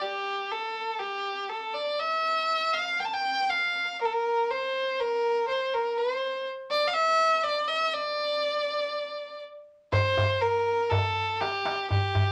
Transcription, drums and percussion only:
9.93 darbuka dum medium
10.17 darbuka dum medium
10.67 darbuka ka soft
10.91 darbuka dum medium
11.04 darbuka ka soft
11.17 darbuka ka soft
11.29 darbuka ka soft
11.41 darbuka tek medium
11.65 darbuka tek medium
11.91 darbuka dum medium
12.15 darbuka dum medium

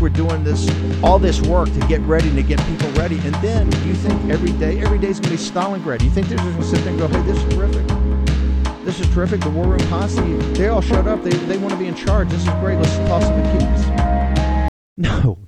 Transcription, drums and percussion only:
0.15 snare soft
0.29 closed hi-hat medium
0.29 darbuka tek medium
0.29 darbuka dum medium
0.53 darbuka tek soft
0.67 snare loud
0.67 closed hi-hat medium
0.67 darbuka tek soft
0.91 snare soft
1.06 closed hi-hat medium
1.06 darbuka tek medium
1.06 darbuka dum medium
1.28 snare soft
1.28 darbuka tek soft
1.44 kick loud
1.44 closed hi-hat medium
1.44 darbuka tek soft
1.66 closed hi-hat soft
1.81 kick medium
1.81 closed hi-hat medium
1.81 darbuka tek medium
2.04 darbuka tek soft
2.19 snare loud
2.19 closed hi-hat medium
2.19 darbuka tek soft
2.58 snare loud
2.58 closed hi-hat medium
2.58 darbuka tek medium
2.79 snare medium
2.79 closed hi-hat medium
2.79 darbuka tek soft
2.95 snare loud
2.95 closed hi-hat medium
2.95 darbuka tek soft
3.19 snare soft
3.33 closed hi-hat medium
3.33 darbuka tek medium
3.56 kick medium
3.56 darbuka tek soft
3.71 snare loud
3.71 closed hi-hat medium
3.71 darbuka tek soft
3.94 closed hi-hat soft
4.10 closed hi-hat medium
4.10 darbuka tek medium
4.10 darbuka dum medium
4.33 snare medium
4.33 darbuka tek soft
4.47 closed hi-hat medium
4.47 darbuka tek soft
4.85 kick medium
4.85 closed hi-hat medium
4.85 darbuka tek medium
5.08 darbuka tek soft
5.23 snare loud
5.23 closed hi-hat medium
5.23 darbuka tek soft
5.46 closed hi-hat soft
5.61 closed hi-hat medium
5.61 darbuka tek medium
5.84 darbuka tek soft
6.00 kick loud
6.00 closed hi-hat medium
6.00 darbuka tek soft
6.23 snare soft
6.37 closed hi-hat medium
6.37 darbuka tek loud
6.37 darbuka dum medium
6.60 darbuka tek soft
6.75 snare loud
6.75 closed hi-hat medium
6.75 darbuka tek soft
6.99 snare soft
7.13 closed hi-hat medium
7.13 darbuka tek loud
7.13 darbuka dum medium
7.37 snare soft
7.37 darbuka tek soft
7.51 kick medium
7.51 closed hi-hat medium
7.51 darbuka tek soft
7.73 closed hi-hat soft
7.89 kick medium
7.89 closed hi-hat medium
7.89 darbuka tek medium
8.11 darbuka tek soft
8.27 snare loud
8.27 closed hi-hat medium
8.27 darbuka tek soft
8.65 closed hi-hat medium
8.65 darbuka tek medium
8.88 snare soft
8.88 darbuka tek soft
9.03 kick loud
9.03 closed hi-hat medium
9.03 darbuka tek soft
9.26 snare soft
9.41 closed hi-hat medium
9.41 darbuka tek medium
9.64 kick medium
9.64 darbuka tek soft
9.79 snare loud
9.79 closed hi-hat medium
9.79 darbuka tek soft
10.02 closed hi-hat soft
10.17 closed hi-hat medium
10.17 darbuka tek medium
10.17 darbuka dum medium
10.40 snare medium
10.40 darbuka tek soft
10.55 closed hi-hat medium
10.55 darbuka tek soft
10.93 kick medium
10.93 closed hi-hat medium
10.93 darbuka tek loud
11.16 darbuka tek soft
11.31 snare loud
11.31 closed hi-hat medium
11.31 darbuka tek soft
11.54 closed hi-hat soft
11.69 closed hi-hat medium
11.69 darbuka tek medium
11.92 darbuka tek soft
12.07 kick loud
12.07 closed hi-hat medium
12.07 darbuka tek soft
12.31 snare soft
12.45 closed hi-hat medium
12.45 darbuka tek medium
12.45 darbuka dum medium
12.68 darbuka tek soft
12.83 snare loud
12.83 closed hi-hat medium
12.83 darbuka tek soft
13.07 snare soft
13.21 closed hi-hat medium
13.21 darbuka tek medium
13.21 darbuka dum medium
13.44 snare soft
13.44 darbuka tek soft
13.60 kick medium
13.60 closed hi-hat medium
13.60 darbuka tek soft
13.82 closed hi-hat soft
13.98 kick medium
13.98 closed hi-hat medium
13.98 darbuka tek medium
14.21 darbuka tek soft
14.36 snare loud
14.36 closed hi-hat medium
14.36 darbuka tek soft

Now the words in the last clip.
we're doing this all this work to get ready and to get people ready? And then do you think every day, every day is going to be Stalingrad? Do you think they're just going to sit there and go, hey, this is terrific? This is terrific. The War Room Posse, they all showed up. They, they want to be in charge. This is great. Let's toss them the keys. No,